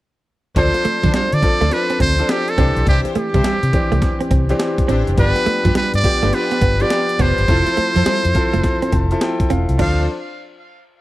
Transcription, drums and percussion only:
0.56 kick, closed hi-hat
0.74 closed hi-hat
0.85 closed hi-hat
1.03 kick, closed hi-hat
1.14 snare, closed hi-hat
1.32 closed hi-hat
1.43 kick, closed hi-hat
1.61 closed hi-hat
1.71 snare, closed hi-hat
1.90 closed hi-hat
2.00 kick, closed hi-hat
2.18 closed hi-hat
2.29 snare, closed hi-hat
2.48 closed hi-hat
2.58 kick, closed hi-hat
2.77 closed hi-hat
2.87 kick, closed hi-hat
3.05 closed hi-hat
3.15 closed hi-hat
3.34 kick, closed hi-hat
3.44 snare, closed hi-hat
3.63 closed hi-hat
3.73 kick, closed hi-hat
3.92 closed hi-hat
4.02 kick, snare, closed hi-hat
4.21 closed hi-hat
4.31 kick, closed hi-hat
4.49 closed hi-hat
4.60 snare, closed hi-hat
4.78 kick, closed hi-hat
4.89 closed hi-hat
5.07 closed hi-hat
5.18 kick, closed hi-hat
5.36 closed hi-hat
5.46 closed hi-hat
5.65 kick, closed hi-hat
5.75 snare, closed hi-hat
5.94 closed hi-hat
6.04 kick, closed hi-hat
6.23 closed hi-hat
6.33 snare, closed hi-hat
6.51 closed hi-hat
6.61 kick, closed hi-hat
6.80 closed hi-hat
6.90 snare, closed hi-hat
7.09 closed hi-hat
7.19 kick, closed hi-hat
7.38 closed hi-hat
7.48 kick, closed hi-hat
7.67 closed hi-hat
7.77 closed hi-hat
7.96 closed hi-hat
8.06 snare, closed hi-hat
8.25 closed hi-hat
8.35 kick, closed hi-hat
8.54 closed hi-hat
8.64 kick, snare, closed hi-hat
8.82 closed hi-hat
8.92 kick, closed hi-hat
9.11 closed hi-hat
9.21 snare, closed hi-hat
9.40 kick, closed hi-hat
9.50 closed hi-hat
9.69 closed hi-hat
9.79 kick, crash

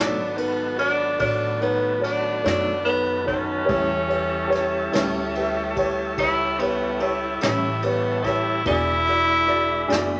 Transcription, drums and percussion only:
0.38 ride
0.79 ride
1.19 kick, ride
1.61 ride
2.04 ride
2.45 snare, ride
2.87 ride
3.28 kick, ride
3.69 kick, ride
4.10 ride
4.52 snare, ride
4.93 snare, ride
5.35 ride
5.76 kick, ride
6.18 kick, ride
6.59 ride
7.00 ride
7.41 snare, ride
7.82 ride
8.24 kick, snare, ride
8.65 kick, ride
9.07 ride
9.49 ride
9.90 snare, ride

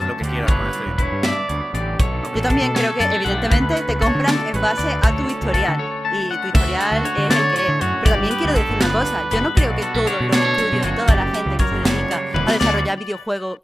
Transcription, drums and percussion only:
0.23 closed hi-hat
0.48 kick, closed hi-hat
0.73 closed hi-hat
0.99 kick, closed hi-hat
1.23 snare, closed hi-hat
1.49 closed hi-hat
1.75 closed hi-hat
2.00 kick, closed hi-hat
2.25 closed hi-hat
2.50 kick, closed hi-hat
2.76 snare, closed hi-hat
3.01 closed hi-hat
3.26 closed hi-hat
3.52 kick, closed hi-hat
3.77 closed hi-hat
4.02 kick, closed hi-hat
4.28 snare, closed hi-hat
4.54 closed hi-hat
4.79 closed hi-hat
5.04 kick, closed hi-hat
5.29 closed hi-hat
5.54 kick, closed hi-hat
6.55 kick, crash
6.80 closed hi-hat
7.05 closed hi-hat
7.31 snare, closed hi-hat
7.56 closed hi-hat
7.81 closed hi-hat
8.06 kick, closed hi-hat
8.31 closed hi-hat
8.56 kick, closed hi-hat
8.81 snare, closed hi-hat
9.06 closed hi-hat
9.31 closed hi-hat
9.57 kick, closed hi-hat
9.82 closed hi-hat
10.07 closed hi-hat
10.32 snare, closed hi-hat
10.58 closed hi-hat
10.83 closed hi-hat
11.08 kick, closed hi-hat
11.34 closed hi-hat
11.59 kick, closed hi-hat
11.85 snare, closed hi-hat
12.11 closed hi-hat
12.36 high tom
12.48 snare
12.61 snare, crash

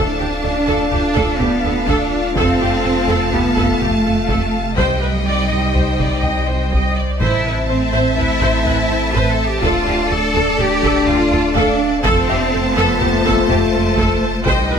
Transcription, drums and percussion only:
0.91 taiko low
1.16 taiko
1.40 taiko low
1.88 taiko
2.36 taiko
3.33 taiko low
3.57 taiko
3.81 taiko low
4.29 taiko
4.78 taiko
5.75 taiko low
6.00 taiko
6.24 taiko low
6.73 taiko
7.21 taiko
8.18 taiko low
8.42 taiko
8.66 taiko low
9.14 taiko
9.63 taiko
10.59 taiko low
10.83 taiko
11.08 taiko low
11.56 taiko
12.05 taiko
13.01 taiko low
13.26 taiko
13.50 taiko low
13.97 taiko
14.46 taiko

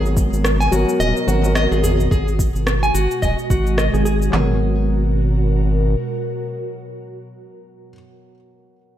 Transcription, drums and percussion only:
0.06 cabasa
0.16 kick, tabla na, cabasa
0.33 cabasa
0.45 cross-stick, cabasa
0.61 cabasa
0.72 tabla na, tabla tin, cabasa
0.89 cabasa
1.01 cabasa
1.16 tabla na, tabla tin, cabasa
1.27 tabla tin, cabasa
1.44 tabla na, cabasa
1.55 cross-stick, cabasa
1.72 cabasa
1.83 tabla ge, cabasa
1.99 tabla ge, cabasa
2.11 kick, cabasa
2.28 cabasa
2.39 kick, cabasa
2.56 cabasa
2.67 cross-stick, cabasa
2.83 cabasa
2.95 cabasa
3.11 cabasa
3.22 kick, cabasa
3.39 cabasa
3.50 kick, cabasa
3.67 cabasa
3.78 cross-stick, cabasa
3.95 cabasa
4.06 cabasa
4.22 cabasa
4.33 snare, clap, floor tom

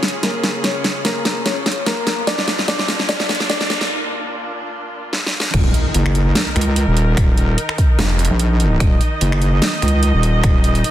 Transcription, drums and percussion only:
0.03 snare, closed hi-hat
0.08 closed hi-hat
0.23 snare, closed hi-hat
0.44 snare, closed hi-hat
0.64 snare, closed hi-hat
0.84 snare, closed hi-hat
1.05 snare, closed hi-hat
1.25 snare, closed hi-hat
1.46 snare, closed hi-hat
1.66 snare, closed hi-hat
1.72 closed hi-hat
1.86 snare, closed hi-hat
2.07 snare, closed hi-hat
2.27 snare, closed hi-hat
2.38 snare
2.48 snare, closed hi-hat
2.59 snare
2.68 snare, closed hi-hat
2.79 snare
2.88 snare, closed hi-hat
3.00 snare
3.09 snare, closed hi-hat
3.20 snare
3.29 snare, closed hi-hat
3.35 closed hi-hat
3.40 snare
3.50 snare, closed hi-hat
3.61 snare
3.70 snare, closed hi-hat
3.81 snare
5.13 snare
5.26 snare
5.40 snare
5.54 finger snap, kick, closed hi-hat, crash
5.74 closed hi-hat
5.94 closed hi-hat
6.06 finger snap
6.15 closed hi-hat
6.35 snare, closed hi-hat
6.56 finger snap, closed hi-hat
6.61 closed hi-hat
6.76 closed hi-hat
6.97 closed hi-hat
7.17 finger snap, kick, closed hi-hat
7.38 closed hi-hat
7.58 closed hi-hat
7.69 finger snap
7.78 kick, closed hi-hat
7.99 snare, closed hi-hat
8.19 closed hi-hat
8.25 closed hi-hat
8.39 closed hi-hat
8.60 closed hi-hat
8.80 finger snap, kick, closed hi-hat
9.01 closed hi-hat
9.21 closed hi-hat
9.32 finger snap
9.42 closed hi-hat
9.62 snare, closed hi-hat
9.82 finger snap, closed hi-hat
9.88 closed hi-hat
10.03 closed hi-hat
10.23 closed hi-hat
10.44 finger snap, kick, closed hi-hat
10.64 closed hi-hat
10.75 closed hi-hat
10.84 closed hi-hat

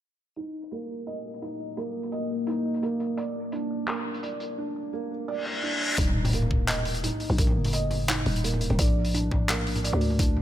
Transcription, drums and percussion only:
0.36 closed hi-hat
0.63 closed hi-hat
0.71 closed hi-hat
1.07 closed hi-hat
1.34 closed hi-hat
1.42 closed hi-hat
1.77 closed hi-hat
2.03 closed hi-hat
2.12 closed hi-hat
2.47 closed hi-hat
2.74 closed hi-hat
2.83 closed hi-hat
3.00 closed hi-hat
3.18 closed hi-hat
3.52 closed hi-hat
3.87 clap, closed hi-hat
4.14 closed hi-hat
4.23 closed hi-hat
4.40 closed hi-hat
5.98 kick, closed hi-hat
6.07 mid tom
6.25 mid tom, open hi-hat
6.33 closed hi-hat
6.42 mid tom
6.51 kick
6.68 clap, closed hi-hat, mid tom
6.85 open hi-hat
6.95 closed hi-hat
7.03 closed hi-hat, mid tom
7.20 open hi-hat
7.30 mid tom
7.38 kick, closed hi-hat
7.47 mid tom
7.65 mid tom, open hi-hat
7.73 closed hi-hat
7.91 mid tom, open hi-hat
8.08 clap, closed hi-hat, mid tom
8.26 mid tom, open hi-hat
8.36 closed hi-hat
8.44 closed hi-hat
8.54 mid tom
8.61 closed hi-hat
8.70 mid tom
8.79 kick, closed hi-hat
8.87 mid tom
9.05 open hi-hat
9.14 closed hi-hat, mid tom
9.31 kick, mid tom
9.49 clap, closed hi-hat, mid tom
9.67 open hi-hat
9.76 closed hi-hat, mid tom
9.85 closed hi-hat
9.93 mid tom
10.01 open hi-hat
10.10 mid tom
10.19 kick, closed hi-hat
10.37 mid tom

